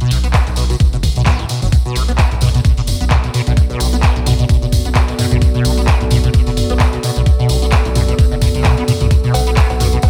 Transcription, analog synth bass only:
0.11 0.40 B1 medium
0.47 0.74 B1 loud
0.80 1.09 F#1 loud
1.16 1.44 B1 medium
1.62 1.69 F#1 medium
1.95 2.24 B1 medium
2.31 2.59 B1 loud
2.65 2.93 F#1 loud
3.01 3.28 B1 medium
3.47 3.74 B1 medium
3.80 4.09 B1 loud
4.16 4.44 B1 loud
4.49 4.78 F#1 loud
4.85 5.13 B1 medium
5.31 5.59 B1 medium
5.65 5.93 B1 medium
6.01 6.28 B1 loud
6.34 6.63 F#1 loud
6.70 6.97 B1 medium
7.16 7.44 B1 medium
7.49 7.78 B1 medium
7.85 8.13 B1 loud
8.19 8.47 F#1 loud
8.54 8.82 B1 medium
9.01 9.28 B1 medium
9.34 9.63 B1 medium
9.70 9.97 B1 loud
10.03 10.10 F#1 loud

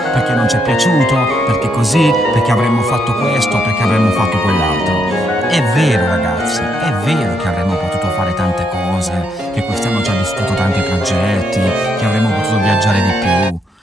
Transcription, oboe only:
0.05 0.39 F#5 loud
0.37 0.67 G#5 loud
0.68 0.99 A#5 loud
1.00 1.15 C6 loud
1.16 1.32 D#6 loud
1.31 1.63 C#6 loud
1.94 2.24 B5 loud
2.25 2.32 A#5 loud
2.43 2.59 B5 loud
2.58 2.90 C#6 loud
2.89 3.22 D#6 loud
3.21 3.52 D6 loud
3.53 3.86 D6 loud
3.84 4.17 D#6 loud
4.15 4.34 C#6 loud
4.33 4.47 A#5 loud
4.48 4.81 B5 loud
4.80 5.12 A#5 loud
5.12 5.28 G#5 loud
5.28 5.43 F#5 loud
5.43 5.61 G#5 loud
5.60 5.75 A#5 loud
5.76 5.83 A5 loud
5.92 6.09 G5 loud
6.08 6.41 F5 medium
6.39 6.58 F#5 loud
6.57 6.75 G#5 medium
6.73 6.89 F#5 medium
6.91 6.98 D#5 medium
7.07 7.38 F5 medium
7.39 7.46 D#5 medium
7.57 7.64 D5 medium
7.72 9.03 D#5 medium
9.72 11.03 A#4 loud
11.01 11.65 C#5 medium
11.66 13.52 C5 medium

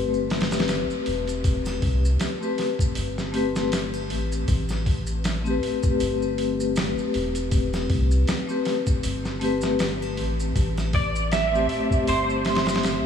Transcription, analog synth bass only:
0.00 0.86 G1 medium
1.08 1.80 E1 medium
1.83 2.17 C2 medium
2.98 4.12 G1 medium
4.11 4.45 A1 medium
4.49 5.59 A1 loud
6.02 6.94 G1 medium
7.15 7.88 E1 medium
7.90 8.24 C2 medium
9.05 10.21 G1 medium
10.19 10.53 A1 medium
10.56 11.67 A1 loud
12.09 13.01 G1 medium

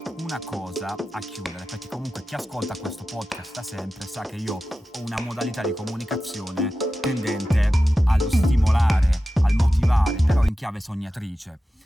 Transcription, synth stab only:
0.76 0.83 C4 medium
0.76 0.83 D4 medium
0.76 0.83 F4 medium
0.76 0.83 A4 loud
0.99 1.07 C4 medium
0.99 1.07 D4 medium
0.99 1.07 F4 medium
0.99 1.07 A4 medium
2.62 2.69 C4 medium
2.62 2.69 D4 medium
2.62 2.69 F4 medium
2.62 2.69 A4 loud
2.85 2.93 C4 medium
2.85 2.93 D4 medium
2.85 2.93 F4 medium
2.85 2.93 A4 medium
4.48 4.55 C4 medium
4.48 4.55 D4 medium
4.48 4.55 F4 medium
4.48 4.55 A4 medium
5.41 5.48 C4 medium
5.41 5.48 D4 medium
5.41 5.48 F4 medium
5.41 5.48 A4 loud
5.64 5.72 C4 medium
5.64 5.72 D4 medium
5.64 5.72 F4 medium
5.64 5.72 A4 loud
6.11 6.18 C4 loud
6.11 6.18 D4 medium
6.11 6.18 F4 medium
6.11 6.18 A4 loud
6.57 6.65 C4 loud
6.57 6.65 D4 medium
6.57 6.65 F4 medium
6.57 6.65 A4 loud
6.81 6.88 C4 loud
6.81 6.88 D4 medium
6.81 6.88 F4 medium
6.81 6.88 A4 loud
7.04 7.11 C4 loud
7.04 7.11 D4 medium
7.04 7.11 F4 medium
7.04 7.11 A4 loud
7.27 7.34 C4 loud
7.27 7.34 D4 medium
7.27 7.34 F4 medium
7.27 7.34 A4 loud
8.20 8.28 C4 medium
8.20 8.28 D4 medium
8.20 8.28 F4 medium
8.20 8.28 A4 loud
8.44 8.51 C4 medium
8.44 8.51 D4 medium
8.44 8.51 F4 medium
8.44 8.51 A4 loud
10.06 10.14 C4 medium
10.06 10.14 D4 medium
10.06 10.14 F4 medium
10.06 10.14 A4 loud
10.30 10.37 C4 medium
10.30 10.37 D4 medium
10.30 10.37 F4 medium
10.30 10.37 A4 loud

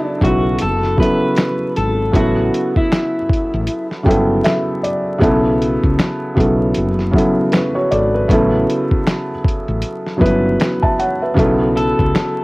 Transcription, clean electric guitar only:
0.00 0.04 E4 medium
0.04 0.25 D4 medium
0.24 0.61 F#4 medium
0.62 1.00 A4 loud
1.00 1.72 B4 loud
1.77 2.16 A4 medium
2.16 2.77 F#4 medium
2.77 3.87 E4 medium
11.77 12.44 A4 medium

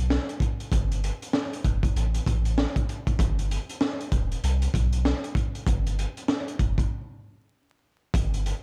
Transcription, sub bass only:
0.00 0.19 B1 loud
0.72 1.11 G1 loud
1.65 1.89 F#1 medium
1.96 2.20 A1 loud
2.27 2.66 A1 loud
3.19 3.59 G1 loud
4.12 4.37 E1 medium
4.43 4.68 C2 loud
4.74 5.13 B1 loud
5.67 6.06 G1 loud
6.60 6.84 F#1 medium
8.14 8.53 G1 loud

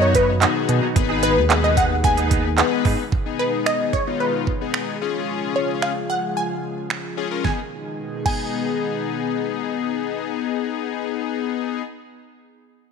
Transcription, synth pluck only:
0.02 0.15 C#5 medium
0.15 0.65 B4 medium
1.23 1.61 B4 medium
1.64 1.70 D#5 medium
1.77 2.05 F#5 loud
2.05 2.81 G#5 loud
3.39 3.51 B4 medium
3.66 3.94 D#5 loud
3.93 4.21 C#5 loud
4.20 4.71 B4 medium
5.56 5.83 C#5 medium
5.82 6.10 F5 medium
6.10 6.37 F#5 loud
6.37 7.14 G#5 loud
7.45 7.60 G#5 medium
8.26 11.82 G#5 medium

